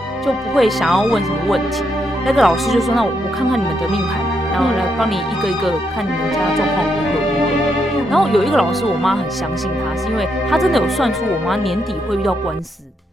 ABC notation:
X:1
M:3/4
L:1/16
Q:1/4=58
K:Cm
V:1 name="Violin section"
e g c' e' c' g e g c' e' c' g | e g b e' b g e g b e' b g | e4 d4 =B4 | c8- c3 z |]
V:2 name="Violin section"
z12 | g12 | g4 f4 f4 | e12 |]
V:3 name="Viola section"
G12- | G12 | A4 A4 G4 | G4 G2 B2 A2 G2 |]
V:4 name="Cello section"
C4 D4 C4 | G,4 B,6 z2 | C E D E D4 G,2 =B,2 | C8- C2 z2 |]
V:5 name="Double bass section" clef=bass
C,,12 | E,,12 | A,,,4 F,,,4 G,,,4 | C,,12 |]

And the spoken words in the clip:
就不会想要问什么问题。那个老师就说：“那我我看看你们的命盘，然后来帮你一个一个看你们家的状况如何如何的。”然后有一个老师，我妈很相信他，是因为他真的有算出我妈年底会遇到官司。